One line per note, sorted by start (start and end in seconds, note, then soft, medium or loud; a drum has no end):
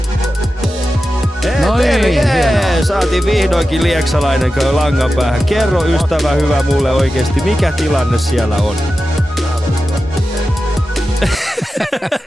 0.00 0.13 G#1 loud
0.00 0.12 G#3 medium
0.00 0.12 F#4 medium
0.00 0.12 A#4 medium
0.00 0.12 B4 medium
0.00 0.12 G#5 medium
0.04 closed hi-hat medium
0.15 0.62 G#1 loud
0.15 0.62 G#3 loud
0.15 0.62 F#4 medium
0.15 0.62 A#4 medium
0.15 0.62 B4 medium
0.15 0.62 G#5 loud
0.24 0.31 F#6 medium
0.24 closed hi-hat medium
0.35 0.41 F#6 medium
0.35 closed hi-hat medium
0.44 kick medium
0.44 closed hi-hat medium
0.62 0.92 B1 loud
0.62 2.00 B3 loud
0.62 0.92 B3 medium
0.62 0.92 F#4 medium
0.62 2.00 G#4 medium
0.62 2.01 C#5 medium
0.62 0.92 D#5 medium
0.62 0.92 G#5 medium
0.62 kick loud
0.62 closed hi-hat medium
0.62 crash medium
0.66 2.02 D#5 loud
0.83 closed hi-hat medium
0.95 1.02 B1 loud
0.95 1.02 B3 medium
0.95 1.02 F#4 medium
0.95 1.02 C#5 medium
0.95 1.02 D#5 medium
0.95 1.02 G#5 loud
0.95 1.22 B5 loud
0.95 kick medium
1.03 1.22 B1 loud
1.03 1.21 B3 medium
1.03 1.21 F#4 medium
1.03 1.21 C#5 medium
1.03 1.21 D#5 medium
1.03 1.21 G#5 medium
1.03 closed hi-hat medium
1.23 1.52 B1 loud
1.23 1.52 B3 medium
1.23 1.52 F#4 medium
1.23 1.52 C#5 medium
1.23 1.32 D#6 medium
1.23 kick loud
1.23 closed hi-hat medium
1.34 1.40 F#6 medium
1.43 1.50 F#6 medium
1.43 snare loud
1.43 closed hi-hat medium
1.54 1.72 B1 loud
1.54 1.65 B3 medium
1.54 1.65 F#4 medium
1.54 1.65 C#5 medium
1.54 1.65 D#5 medium
1.54 1.65 G#5 loud
1.63 1.81 D#6 loud
1.63 closed hi-hat medium
1.74 2.21 B1 medium
1.74 2.21 B3 medium
1.74 2.21 F#4 medium
1.74 2.20 C#5 medium
1.74 2.21 D#5 medium
1.74 2.21 G#5 loud
1.83 closed hi-hat medium
1.94 closed hi-hat medium
2.02 2.19 B3 medium
2.02 2.20 G#4 medium
2.02 2.21 C#5 medium
2.02 2.21 D#5 loud
2.02 closed hi-hat medium
2.21 2.51 B1 loud
2.21 3.29 B3 loud
2.21 2.51 B3 medium
2.21 2.51 F#4 medium
2.21 3.30 G#4 medium
2.21 2.51 C#5 medium
2.21 3.31 C#5 medium
2.21 2.51 D#5 medium
2.21 3.31 D#5 loud
2.21 2.51 F#5 medium
2.21 kick loud
2.21 closed hi-hat medium
2.42 closed hi-hat medium
2.53 2.61 B1 loud
2.53 2.61 B3 medium
2.53 2.61 D#5 medium
2.53 2.61 G#5 medium
2.53 2.59 F#6 medium
2.53 kick medium
2.62 2.80 B1 loud
2.62 2.80 B3 loud
2.62 2.80 F#4 medium
2.62 2.80 C#5 medium
2.62 2.80 D#5 medium
2.62 2.80 G#5 loud
2.62 2.69 F#6 medium
2.62 closed hi-hat medium
2.82 3.31 B1 loud
2.82 2.91 F#6 medium
2.82 kick loud
2.82 closed hi-hat medium
2.93 3.22 D#6 medium
3.02 snare loud
3.02 closed hi-hat medium
3.22 closed hi-hat medium
3.31 3.80 B1 loud
3.31 3.78 B3 medium
3.31 3.79 B3 loud
3.31 3.79 F#4 medium
3.31 3.79 G#4 medium
3.31 3.79 C#5 medium
3.31 3.80 C#5 medium
3.31 3.79 D#5 medium
3.31 3.80 F#5 medium
3.31 3.79 G#5 loud
3.42 closed hi-hat medium
3.53 closed hi-hat medium
3.62 kick medium
3.62 closed hi-hat medium
3.80 4.10 C#2 loud
3.80 5.18 C#3 loud
3.80 5.18 B3 medium
3.80 4.10 C#4 medium
3.80 5.19 F#4 medium
3.80 4.10 G#4 medium
3.80 4.10 B4 medium
3.80 4.10 D#5 medium
3.80 5.20 D#5 loud
3.80 4.10 F#5 medium
3.80 kick loud
3.80 closed hi-hat medium
4.01 closed hi-hat medium
4.12 4.20 C#2 loud
4.12 4.20 C#4 medium
4.12 4.20 G#4 medium
4.12 4.20 B4 medium
4.12 4.20 D#5 medium
4.12 4.20 F#5 loud
4.12 4.39 B5 loud
4.12 kick medium
4.21 4.39 C#2 loud
4.21 4.39 C#4 medium
4.21 4.39 G#4 medium
4.21 4.39 B4 medium
4.21 4.39 D#5 medium
4.21 4.39 F#5 medium
4.21 closed hi-hat medium
4.41 4.70 C#2 loud
4.41 4.69 C#4 medium
4.41 4.69 G#4 medium
4.41 4.69 B4 medium
4.41 4.69 D#5 medium
4.41 4.50 D#6 medium
4.41 kick loud
4.41 closed hi-hat medium
4.52 4.58 F#6 medium
4.61 4.68 F#6 medium
4.61 snare loud
4.61 closed hi-hat medium
4.72 4.90 C#2 loud
4.72 4.83 C#4 medium
4.72 4.83 G#4 medium
4.72 4.83 B4 medium
4.72 4.83 D#5 medium
4.72 4.83 F#5 medium
4.81 closed hi-hat medium
4.92 5.39 C#2 loud
4.92 5.38 C#4 medium
4.92 5.38 G#4 medium
4.92 5.38 B4 medium
4.92 5.38 D#5 medium
4.92 5.38 F#5 medium
4.92 5.09 F#6 loud
5.01 closed hi-hat medium
5.12 closed hi-hat medium
5.20 5.37 C#3 medium
5.20 5.38 B3 medium
5.20 5.39 F#4 medium
5.20 5.39 D#5 loud
5.20 closed hi-hat medium
5.39 5.69 C#2 loud
5.39 6.47 C#3 loud
5.39 6.48 B3 medium
5.39 5.69 C#4 medium
5.39 6.49 F#4 medium
5.39 5.69 G#4 medium
5.39 5.69 B4 medium
5.39 5.69 D#5 medium
5.39 6.49 D#5 loud
5.39 5.69 F5 medium
5.39 kick loud
5.39 closed hi-hat medium
5.60 5.78 F#6 medium
5.60 closed hi-hat medium
5.71 5.78 C#2 loud
5.71 5.79 C#4 medium
5.71 5.79 G#4 medium
5.71 5.79 B4 medium
5.71 5.79 D#5 medium
5.71 5.79 F#5 medium
5.71 kick medium
5.80 5.98 C#2 loud
5.80 5.98 C#4 loud
5.80 5.98 G#4 medium
5.80 5.98 B4 medium
5.80 5.98 D#5 medium
5.80 5.98 F#5 loud
5.80 5.87 F#6 medium
5.80 closed hi-hat medium
5.91 5.97 F#6 medium
6.00 6.49 C#2 loud
6.00 kick loud
6.00 closed hi-hat medium
6.20 snare loud
6.20 closed hi-hat medium
6.40 closed hi-hat medium
6.51 6.68 C#2 medium
6.51 6.68 C#4 loud
6.51 6.68 G#4 medium
6.51 6.68 B4 medium
6.51 6.68 D#5 medium
6.51 6.68 G#5 loud
6.60 6.67 F#6 loud
6.60 closed hi-hat medium
6.71 6.78 C#2 loud
6.71 6.78 C#4 medium
6.71 6.78 G#4 medium
6.71 6.78 B4 medium
6.71 6.78 D#5 medium
6.71 6.78 G#5 medium
6.71 6.76 F#6 medium
6.71 closed hi-hat medium
6.79 6.98 C#2 loud
6.79 6.97 C#4 medium
6.79 6.97 G#4 medium
6.79 6.97 B4 medium
6.79 6.97 D#5 medium
6.79 6.97 F#5 loud
6.79 kick medium
6.79 closed hi-hat medium
6.97 7.28 D#2 loud
6.97 8.35 D#3 loud
6.97 8.36 C#4 medium
6.97 7.28 D#4 medium
6.97 8.36 F4 medium
6.97 8.37 F#4 medium
6.97 7.28 A#4 medium
6.97 7.28 C#5 medium
6.97 7.28 F5 medium
6.97 7.28 F#5 medium
6.97 7.28 G#5 medium
6.97 kick loud
6.97 closed hi-hat medium
6.97 crash soft
7.01 8.37 G#4 loud
7.19 closed hi-hat medium
7.30 7.37 D#2 loud
7.30 7.38 D#4 medium
7.30 7.38 A#4 medium
7.30 7.38 C#5 medium
7.30 7.38 F5 medium
7.30 7.38 F#5 medium
7.30 7.38 G#5 loud
7.30 7.57 A#5 loud
7.30 kick medium
7.39 7.57 D#2 loud
7.39 7.57 D#4 medium
7.39 7.57 A#4 medium
7.39 7.57 C#5 medium
7.39 7.57 F5 medium
7.39 7.57 F#5 medium
7.39 7.57 G#5 medium
7.39 closed hi-hat medium
7.59 7.88 D#2 loud
7.59 7.87 D#4 medium
7.59 7.87 A#4 medium
7.59 7.87 C#5 medium
7.59 7.87 F5 medium
7.59 7.87 F#5 medium
7.59 7.87 G#5 medium
7.59 7.68 D#6 medium
7.59 kick loud
7.59 closed hi-hat medium
7.70 7.76 F#6 medium
7.79 7.86 F#6 medium
7.79 snare loud
7.79 closed hi-hat medium
7.79 crash soft
7.90 8.08 D#2 loud
7.90 8.01 D#4 medium
7.90 8.01 A#4 medium
7.90 8.01 C#5 medium
7.90 8.01 F5 medium
7.90 8.01 F#5 medium
7.90 8.01 G#5 medium
7.99 8.16 D#6 loud
7.99 closed hi-hat medium
8.10 8.57 D#2 loud
8.10 8.56 D#4 medium
8.10 8.56 A#4 medium
8.10 8.56 C#5 medium
8.10 8.56 F5 medium
8.10 8.56 F#5 medium
8.10 8.56 G#5 medium
8.19 closed hi-hat medium
8.30 closed hi-hat medium
8.37 8.55 D#3 medium
8.37 8.56 C#4 medium
8.37 8.56 F4 medium
8.37 8.56 F#4 medium
8.37 8.57 G#4 loud
8.37 closed hi-hat medium
8.56 8.87 D#2 loud
8.56 9.65 D#3 loud
8.56 9.66 C#4 medium
8.56 8.87 D#4 medium
8.56 9.67 F#4 medium
8.56 9.67 G#4 loud
8.56 8.87 A#4 medium
8.56 8.87 C#5 medium
8.56 8.87 F5 medium
8.56 8.87 F#5 medium
8.56 kick loud
8.56 closed hi-hat medium
8.56 crash soft
8.78 closed hi-hat medium
8.89 8.96 D#2 loud
8.89 8.97 D#4 medium
8.89 8.97 A#4 medium
8.89 8.97 C#5 medium
8.89 8.97 F5 medium
8.89 8.97 F#5 medium
8.89 8.97 G#5 medium
8.89 8.95 F#6 medium
8.89 kick medium
8.98 9.16 D#2 loud
8.98 9.16 D#4 medium
8.98 9.16 A#4 medium
8.98 9.16 C#5 medium
8.98 9.16 F5 medium
8.98 9.16 F#5 medium
8.98 9.16 G#5 loud
8.98 9.05 F#6 medium
8.98 closed hi-hat medium
9.18 9.66 D#2 loud
9.18 9.66 A#4 medium
9.18 9.27 F#6 medium
9.18 kick loud
9.18 closed hi-hat medium
9.29 9.58 D#6 medium
9.38 snare loud
9.38 closed hi-hat medium
9.38 crash soft
9.58 closed hi-hat medium
9.67 10.19 D#2 loud
9.67 10.14 D#3 medium
9.67 10.15 C#4 medium
9.67 10.15 D#4 loud
9.67 10.15 F#4 medium
9.67 10.15 A#4 medium
9.67 10.16 A#4 medium
9.67 10.15 C#5 medium
9.67 10.15 F5 medium
9.67 10.15 F#5 medium
9.67 10.15 G#5 loud
9.77 closed hi-hat medium
9.88 closed hi-hat medium
9.97 kick medium
9.97 closed hi-hat medium
10.15 10.46 G#1 loud
10.15 11.35 G#3 loud
10.15 10.46 G#3 medium
10.15 11.35 F#4 loud
10.15 11.35 A#4 medium
10.15 10.46 B4 medium
10.15 kick loud
10.15 closed hi-hat medium
10.15 crash soft
10.19 11.35 B4 loud
10.37 closed hi-hat medium
10.48 10.55 G#1 loud
10.48 10.56 G#3 medium
10.48 10.56 F#4 medium
10.48 10.56 A#4 medium
10.48 10.56 G#5 loud
10.48 10.75 B5 loud
10.48 kick medium
10.57 10.75 G#1 loud
10.57 10.75 G#3 medium
10.57 10.75 F#4 medium
10.57 10.75 A#4 medium
10.57 10.75 B4 medium
10.57 10.75 G#5 medium
10.57 closed hi-hat medium
10.77 11.06 G#1 loud
10.77 11.05 G#3 medium
10.77 11.05 F#4 medium
10.77 11.05 A#4 medium
10.77 11.05 G#5 medium
10.77 10.86 D#6 medium
10.77 kick loud
10.77 closed hi-hat medium
10.88 10.94 F#6 medium
10.97 11.04 F#6 medium
10.97 snare loud
10.97 closed hi-hat medium
10.97 crash soft
11.08 11.25 G#1 loud
11.08 11.19 G#3 medium
11.08 11.19 F#4 medium
11.08 11.19 A#4 medium
11.08 11.19 B4 medium
11.08 11.19 G#5 medium
11.17 closed hi-hat medium
11.28 11.35 G#1 loud
11.28 11.35 G#3 medium
11.28 11.35 F#4 medium
11.28 11.35 A#4 medium
11.28 11.35 B4 medium
11.28 11.35 G#5 medium
11.28 11.35 F#6 medium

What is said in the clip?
Soitan ihan Lieksasta. Hei, No terve, niin, jee, saatiin Kyllä, vihdoinkin joo, lieksalainen langan päähän. no, Kerro ystävä hyvä mulle oikeasti, mikä tilanne siellä on? No, täällä on tilanne ihan perseestä.